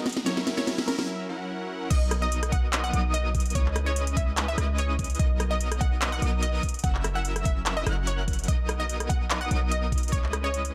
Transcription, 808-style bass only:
1.91 2.92 B1 loud
2.93 3.53 B1 loud
3.55 4.56 C#2 medium
4.58 5.17 C#2 loud
5.20 6.20 B1 loud
6.22 6.60 B1 loud
6.84 7.85 F#1 loud
7.87 8.50 F#1 loud
8.48 9.49 B1 loud
9.51 10.14 B1 loud
10.13 10.74 C#2 loud

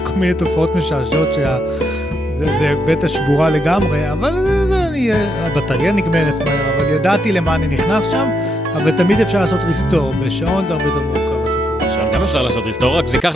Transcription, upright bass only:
0.00 1.41 D2 medium
1.45 2.08 D2 loud
2.11 2.42 D2 medium
2.45 3.75 G1 medium
3.78 4.42 G1 medium
4.46 4.77 B1 medium
4.79 5.10 E1 medium
5.13 6.76 A1 medium
6.79 7.42 A1 medium
7.46 7.77 E1 medium
7.79 9.09 A1 medium
9.13 9.80 A1 medium
9.80 10.11 C#2 medium
10.13 10.44 A1 medium
10.46 12.10 D2 loud
12.14 12.77 D2 medium
12.80 13.11 E1 medium
13.14 13.20 A1 medium

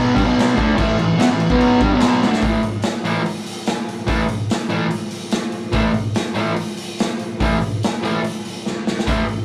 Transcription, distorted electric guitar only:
0.00 0.14 B2 medium
0.00 0.14 F#3 loud
0.00 0.15 B3 loud
0.14 0.24 G3 medium
0.14 0.24 D4 medium
0.23 0.55 B2 loud
0.23 0.55 F#3 loud
0.23 0.55 B3 loud
0.55 0.75 D3 medium
0.55 0.76 A3 medium
0.55 0.77 D4 medium
0.75 0.96 A2 medium
0.75 0.96 E3 loud
0.75 0.97 A3 loud
0.97 1.14 A2 medium
0.97 1.14 E3 medium
1.18 1.28 E3 medium
1.18 1.28 B3 loud
1.29 1.45 A2 medium
1.29 1.46 E3 medium
1.50 1.80 B2 loud
1.50 1.80 F#3 medium
1.50 1.81 B3 loud
1.81 1.90 G3 medium
1.81 1.91 D4 medium
1.93 2.22 B2 loud
1.93 2.22 F#3 loud
1.93 2.23 B3 loud
2.23 2.42 D3 medium
2.23 2.43 A3 medium
2.23 2.43 D4 medium
2.43 2.59 A2 medium
2.43 2.60 E3 medium
2.43 2.60 A3 medium
3.04 3.21 A2 medium
3.04 3.21 E3 medium
3.04 3.21 A3 medium
4.07 4.24 A2 medium
4.07 4.24 E3 medium
4.07 4.24 A3 loud
4.69 4.86 A2 medium
4.69 4.86 E3 loud
4.69 4.87 A3 medium
5.73 5.90 A2 medium
5.73 5.90 E3 medium
5.73 5.91 A3 loud
6.34 6.52 A2 medium
6.34 6.52 E3 loud
6.34 6.53 A3 loud
7.40 7.57 A2 medium
7.40 7.57 E3 medium
7.40 7.58 A3 medium
8.03 8.19 A2 medium
8.03 8.20 E3 medium
8.03 8.20 A3 loud
9.07 9.23 A2 medium
9.07 9.24 E3 medium
9.07 9.24 A3 medium

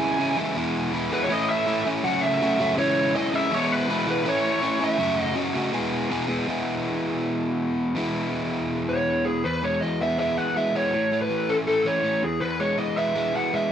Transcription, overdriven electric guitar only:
0.00 0.18 C#3 medium
0.00 0.19 E3 loud
0.00 0.18 G#3 loud
0.00 0.19 C#4 loud
0.00 0.20 E4 loud
0.19 0.36 C#3 medium
0.19 0.37 E3 medium
0.19 0.37 G#3 medium
0.19 0.37 C#4 medium
0.19 0.38 E4 loud
0.37 0.55 C#3 medium
0.37 0.56 E3 medium
0.37 0.55 G#3 medium
0.37 0.56 C#4 medium
0.37 0.58 E4 medium
0.56 0.91 E2 loud
0.56 0.92 B2 loud
0.56 0.93 E3 loud
0.56 0.93 G#3 loud
0.56 0.93 B3 loud
0.56 0.94 E4 loud
0.92 1.10 E2 medium
0.92 1.10 B2 medium
0.92 1.11 E3 medium
0.92 1.11 G#3 medium
0.92 1.12 B3 medium
0.92 1.12 E4 medium
1.11 1.29 E2 medium
1.11 1.29 B2 medium
1.11 1.29 E3 medium
1.11 1.29 G#3 medium
1.11 1.30 B3 medium
1.11 1.30 E4 medium
1.29 1.66 E3 loud
1.29 1.65 A3 loud
1.29 1.66 C#4 loud
1.29 1.67 E4 loud
1.66 1.84 E3 medium
1.66 1.84 A3 medium
1.66 1.85 C#4 medium
1.66 1.85 E4 medium
1.85 2.03 E3 medium
1.85 2.03 A3 medium
1.85 2.03 C#4 medium
1.85 2.04 E4 medium
2.03 2.40 F#2 loud
2.03 2.40 C#3 loud
2.03 2.40 F#3 loud
2.03 2.41 A3 loud
2.03 2.41 C#4 loud
2.03 2.41 F#4 loud
2.41 2.58 F#2 medium
2.41 2.59 C#3 medium
2.41 2.59 F#3 medium
2.41 2.59 A3 medium
2.41 2.60 C#4 loud
2.41 2.60 F#4 loud
2.59 2.77 F#2 medium
2.59 2.76 C#3 medium
2.59 2.77 F#3 loud
2.59 2.77 A3 medium
2.59 2.78 C#4 loud
2.59 2.78 F#4 medium
2.77 3.13 C#3 loud
2.77 3.15 E3 loud
2.77 3.14 G#3 loud
2.77 3.15 C#4 loud
2.77 3.16 E4 loud
3.15 3.31 C#3 medium
3.15 3.33 E3 loud
3.15 3.32 G#3 medium
3.15 3.33 C#4 loud
3.15 3.34 E4 medium
3.32 3.50 C#3 medium
3.32 3.51 E3 medium
3.32 3.51 G#3 medium
3.32 3.51 C#4 medium
3.32 3.52 E4 medium
3.51 3.87 E2 loud
3.51 3.88 B2 loud
3.51 3.89 E3 loud
3.51 3.88 G#3 loud
3.51 3.89 B3 loud
3.51 3.90 E4 loud
3.89 4.05 E2 medium
3.89 4.05 B2 medium
3.89 4.06 E3 medium
3.89 4.06 G#3 loud
3.89 4.06 B3 medium
3.89 4.08 E4 medium
4.06 4.24 E2 medium
4.06 4.24 B2 medium
4.06 4.24 E3 medium
4.06 4.24 G#3 medium
4.06 4.25 B3 medium
4.06 4.25 E4 medium
4.24 4.62 E3 medium
4.24 4.61 A3 loud
4.24 4.62 C#4 loud
4.24 4.63 E4 loud
4.62 4.80 E3 medium
4.62 4.80 A3 medium
4.62 4.80 C#4 medium
4.62 4.81 E4 medium
4.80 4.99 E3 medium
4.80 4.98 A3 medium
4.80 4.98 C#4 medium
4.80 5.00 E4 medium
4.99 5.34 F#2 loud
4.99 5.34 C#3 loud
4.99 5.35 F#3 loud
4.99 5.35 A3 loud
4.99 5.36 C#4 loud
4.99 5.36 F#4 loud
5.35 5.53 F#2 loud
5.35 5.54 C#3 medium
5.35 5.54 F#3 loud
5.35 5.55 A3 medium
5.35 5.55 C#4 medium
5.35 5.56 F#4 loud
5.54 5.72 F#2 medium
5.54 5.73 C#3 medium
5.54 5.73 F#3 medium
5.54 5.73 A3 medium
5.54 5.73 C#4 medium
5.54 5.73 F#4 loud
5.73 6.09 E2 loud
5.73 6.09 B2 loud
5.73 6.10 E3 loud
5.73 6.10 G#3 loud
5.73 6.10 B3 loud
5.73 6.11 G#4 loud
6.10 6.26 E2 medium
6.10 6.27 B2 medium
6.10 6.27 E3 medium
6.10 6.28 G#3 medium
6.10 6.28 B3 medium
6.10 6.28 G#4 medium
6.28 6.46 E2 medium
6.28 6.46 B2 medium
6.28 6.46 E3 medium
6.28 6.46 G#3 medium
6.28 6.47 B3 medium
6.28 6.47 G#4 medium
6.47 7.95 E2 loud
6.47 7.94 B2 medium
6.47 7.96 E3 medium
6.47 7.96 G#3 loud
6.47 7.97 B3 medium
6.47 7.97 E4 loud
7.95 9.43 E2 loud
7.95 9.43 B2 medium
7.95 9.43 E3 loud
7.95 9.43 G#3 loud
7.95 9.44 B3 loud
7.95 9.44 E4 medium
9.45 10.38 E2 medium
9.63 10.17 G#3 medium
9.82 10.38 E3 medium
10.01 10.74 B3 medium
10.19 10.55 G#3 medium
10.38 11.29 E3 medium
10.56 10.93 G#3 medium
10.75 10.93 B3 medium
10.94 11.86 A2 medium
11.12 11.66 A3 medium
11.30 11.84 E3 medium
11.49 12.23 C#4 medium
11.67 12.02 A3 medium
11.85 12.78 E3 medium
12.04 12.23 A3 medium
12.23 12.40 E2 medium
12.42 13.35 E2 medium
12.60 13.15 G#3 medium
12.79 13.35 E3 medium
12.97 13.71 B3 medium
13.16 13.53 G#3 medium
13.35 13.71 E3 medium
13.53 13.71 G#3 medium

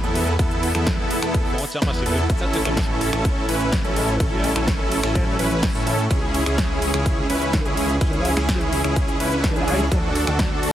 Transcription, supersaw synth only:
0.03 0.33 B3 medium
0.03 0.33 E4 medium
0.03 0.33 A4 medium
0.39 0.72 B3 medium
0.39 0.72 E4 medium
0.39 0.72 A4 medium
0.75 1.20 B3 loud
0.75 1.20 E4 medium
0.75 1.20 A4 loud
1.23 1.55 B3 medium
1.23 1.55 E4 medium
1.23 1.55 A4 loud
1.82 2.03 B3 loud
1.82 2.03 E4 loud
1.82 2.03 B4 loud
2.06 2.26 B3 medium
2.06 2.26 E4 medium
2.06 2.26 A4 loud
2.30 2.63 C#4 medium
2.30 2.63 E4 medium
2.30 2.63 A4 medium
2.65 3.10 C#4 medium
2.65 3.10 E4 medium
2.65 3.10 A4 loud
3.13 3.46 C#4 medium
3.13 3.46 E4 medium
3.13 3.46 A4 loud
3.49 3.78 C#4 medium
3.49 3.78 E4 medium
3.49 3.78 B4 loud
3.84 4.14 C#4 medium
3.84 4.14 E4 medium
3.84 4.14 A4 medium
4.20 4.53 C#4 medium
4.20 4.53 E4 medium
4.20 4.53 A4 medium
4.56 5.01 C#4 medium
4.56 5.01 E4 medium
4.56 5.01 A4 loud
5.03 5.36 C#4 loud
5.03 5.36 E4 medium
5.03 5.36 A4 loud
5.39 5.69 C#4 medium
5.39 5.69 E4 medium
5.39 5.69 B4 loud
5.75 6.04 C#4 medium
5.75 6.04 E4 medium
5.75 6.04 A4 medium
6.11 6.43 C#4 medium
6.11 6.43 E4 medium
6.11 6.43 G#4 medium
6.46 6.91 C#4 medium
6.46 6.91 E4 medium
6.46 6.91 G#4 loud
6.94 7.27 C#4 medium
6.94 7.27 E4 medium
6.94 7.27 G#4 loud
7.30 7.59 C#4 medium
7.30 7.59 E4 medium
7.30 7.59 B4 loud
7.65 7.95 C#4 medium
7.65 7.95 E4 medium
7.65 7.95 G#4 medium
8.01 8.34 C#4 medium
8.01 8.34 E4 medium
8.01 8.34 G#4 medium
8.37 8.82 C#4 medium
8.37 8.82 E4 medium
8.37 8.82 G#4 loud
8.84 9.17 C#4 medium
8.84 9.17 E4 medium
8.84 9.17 G#4 loud
9.20 9.50 C#4 medium
9.20 9.50 E4 medium
9.20 9.50 B4 loud
9.56 9.85 C#4 medium
9.56 9.85 E4 medium
9.56 9.85 G#4 medium
9.92 10.24 D4 medium
9.92 10.24 F#4 medium
9.92 10.24 A4 medium
10.27 10.71 D4 medium
10.27 10.71 F#4 medium
10.27 10.71 A4 loud

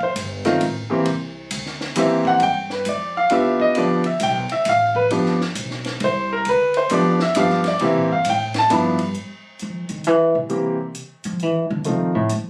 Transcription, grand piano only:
0.03 0.12 C5 medium
0.45 0.60 D#3 medium
0.45 0.60 A3 medium
0.45 0.60 C4 medium
0.45 0.60 F4 medium
0.90 1.05 E3 medium
0.90 1.05 A#3 medium
0.90 1.05 C4 medium
0.90 1.05 G4 medium
1.96 2.41 E3 medium
1.96 2.42 A#3 medium
1.96 2.42 C4 medium
1.96 2.42 G4 medium
1.96 2.26 E5 medium
2.27 2.42 F#5 loud
2.43 2.71 G5 loud
2.72 2.87 B4 medium
2.89 3.16 D5 medium
3.17 3.32 F5 medium
3.31 3.75 B3 medium
3.31 3.75 D4 medium
3.31 3.99 F4 medium
3.31 3.76 G4 medium
3.31 3.60 E5 medium
3.61 3.76 D#5 medium
3.76 4.03 F3 medium
3.76 4.03 B3 medium
3.76 4.03 D4 medium
3.76 4.03 G4 medium
3.76 4.06 D5 medium
4.06 4.21 E5 medium
4.23 4.51 G5 loud
4.52 4.67 E5 medium
4.69 4.96 F5 loud
4.96 5.05 B4 medium
5.11 5.37 F3 medium
5.11 5.38 B3 medium
5.11 5.38 D4 medium
5.11 5.38 G4 medium
6.04 6.31 C5 medium
6.33 6.47 A#4 medium
6.49 6.76 B4 medium
6.77 6.92 C5 medium
6.91 7.17 F3 medium
6.91 7.17 B3 medium
6.91 7.17 D4 medium
6.91 7.18 G4 medium
6.91 7.21 D5 medium
7.22 7.36 E5 medium
7.36 7.62 F3 medium
7.36 7.62 B3 medium
7.36 7.62 D4 medium
7.36 7.63 G4 medium
7.36 7.66 F5 medium
7.68 7.82 D5 medium
7.81 8.07 E3 medium
7.81 8.08 A#3 medium
7.81 8.08 C4 medium
7.81 8.08 G4 medium
7.81 8.11 E5 medium
8.12 8.27 F5 medium
8.29 8.56 G5 loud
8.58 8.72 A5 loud
8.70 8.97 F3 medium
8.70 8.97 B3 medium
8.70 8.97 D4 medium
8.70 8.97 E4 medium
8.70 9.07 B5 medium
10.49 10.76 E3 soft
10.49 10.76 G3 soft
10.49 10.76 A#3 soft
10.49 10.77 C4 soft
10.49 10.77 G4 medium
11.85 12.11 D#3 soft
11.85 12.11 F3 soft
11.85 12.12 A3 soft
11.85 12.12 C4 soft
11.85 12.12 F4 soft

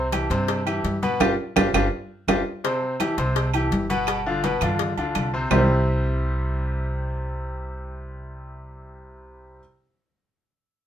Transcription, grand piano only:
0.12 0.27 E3 medium
0.12 0.27 E4 medium
0.12 0.27 G4 medium
0.30 0.60 C3 medium
0.30 0.60 C4 medium
0.30 0.60 C5 medium
0.66 0.96 E3 medium
0.66 0.96 E4 medium
0.66 0.96 G4 medium
1.03 1.17 B2 medium
1.03 1.17 B3 medium
1.03 1.18 B4 medium
1.20 1.32 D4 loud
1.20 1.32 F4 loud
1.20 1.32 G4 loud
1.56 1.68 D4 loud
1.56 1.68 F4 medium
1.56 1.68 G4 loud
1.74 1.86 D4 loud
1.74 1.86 F4 loud
1.74 1.86 G4 medium
2.28 2.40 D4 medium
2.28 2.40 F4 loud
2.28 2.40 G4 medium
2.64 2.93 C3 medium
2.64 2.94 C4 medium
2.64 2.94 C5 medium
3.00 3.14 E3 medium
3.00 3.15 E4 medium
3.00 3.15 G4 medium
3.18 3.47 C3 medium
3.18 3.47 C4 medium
3.18 3.48 C5 medium
3.54 3.83 E3 medium
3.54 3.83 E4 medium
3.54 3.84 G4 medium
3.90 4.19 B2 medium
3.90 4.19 B3 loud
3.90 4.19 B4 loud
4.26 4.41 D3 medium
4.26 4.41 D4 medium
4.26 4.41 F4 medium
4.44 4.59 B2 medium
4.44 4.59 B3 medium
4.44 4.59 B4 medium
4.62 4.91 D3 medium
4.62 4.92 D4 medium
4.62 4.92 F4 medium
4.98 5.27 D3 medium
4.98 5.27 D4 medium
4.98 5.28 F4 medium
5.34 5.48 C3 medium
5.34 5.48 C4 medium
5.34 5.49 C5 medium
5.51 9.59 C3 medium
5.51 9.59 G3 medium
5.51 9.59 C4 medium
5.51 9.60 E4 medium
5.51 9.59 G4 medium
5.51 9.60 C5 medium

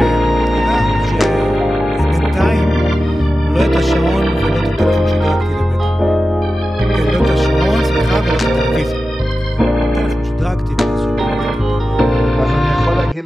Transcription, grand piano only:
0.00 1.16 A#2 medium
0.00 0.73 G#3 medium
0.00 0.73 C4 medium
0.00 0.74 D4 medium
0.00 0.74 F4 medium
0.00 0.74 A#4 medium
1.19 1.93 G#3 medium
1.19 1.93 C4 medium
1.19 1.94 D4 medium
1.19 1.94 F4 medium
1.19 1.94 G4 medium
1.61 1.79 F5 medium
1.80 1.99 G#5 medium
1.99 2.37 A#5 medium
2.39 3.56 A#2 medium
2.39 2.46 F#3 medium
2.39 3.13 A#3 medium
2.39 3.14 D4 medium
2.39 3.14 D#4 medium
2.39 3.14 A#4 medium
2.45 3.16 G3 medium
3.59 4.76 C3 medium
3.59 4.33 G3 medium
3.59 4.33 A#3 medium
3.59 4.34 C4 soft
3.59 4.34 E4 medium
3.59 3.67 A4 medium
3.67 4.37 A#4 medium
4.78 5.53 G#3 medium
4.78 5.53 C4 medium
4.78 5.53 D#4 medium
4.78 5.53 F4 medium
4.78 4.87 A#4 medium
4.87 5.57 C5 medium
5.99 6.73 G#3 medium
5.99 6.73 C4 medium
5.99 6.74 D#4 medium
5.99 6.74 F4 medium
5.99 6.07 D5 medium
6.08 6.78 D#5 medium
7.19 8.36 C3 medium
7.19 7.93 A#3 medium
7.19 7.94 C4 medium
7.19 7.94 D#4 medium
7.19 7.94 G4 medium
7.19 7.94 C5 medium
8.40 9.14 A#3 medium
8.40 9.14 C4 medium
8.40 9.14 D#4 medium
8.40 9.14 G4 medium
8.40 8.48 B4 medium
8.48 9.18 C5 medium
9.59 10.76 A#2 medium
9.59 10.33 A#3 medium
9.59 10.33 D4 medium
9.59 10.34 F4 medium
9.59 10.34 G#4 medium
9.59 9.67 C5 medium
9.67 10.37 D5 medium
10.78 11.52 A#3 medium
10.78 11.53 D4 medium
10.78 11.53 F4 medium
10.78 11.53 G#4 medium
10.78 11.53 D5 medium
11.98 13.12 C3 medium
11.98 12.72 A#3 medium
11.98 12.73 D4 medium
11.98 12.73 F4 medium
11.98 12.73 A4 medium
11.98 12.73 C5 medium

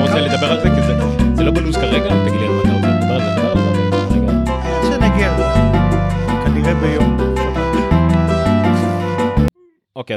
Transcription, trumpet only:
0.00 0.26 D5 loud
0.29 0.49 F5 loud
0.48 0.65 E5 medium
0.66 0.99 D5 medium
1.74 1.94 F5 loud
1.92 2.10 D5 medium
2.10 2.31 B4 medium
2.29 2.67 C5 medium
2.66 2.83 G5 medium
2.83 3.03 E5 medium
3.01 3.18 F5 loud
3.19 3.39 E5 loud
3.38 3.55 D5 medium
3.56 3.76 C5 loud
3.74 3.91 B4 medium
3.92 4.03 F4 loud

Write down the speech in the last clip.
רוצה לדבר על זה כי זה, זה לא בלוז כרגע אבל תגיד לי גם מתי אתה רוצה לדבר על זה נדבר על זה אבל כרגע. אה, שנגיע לזה כנראה ביום שבת כן. אוקיי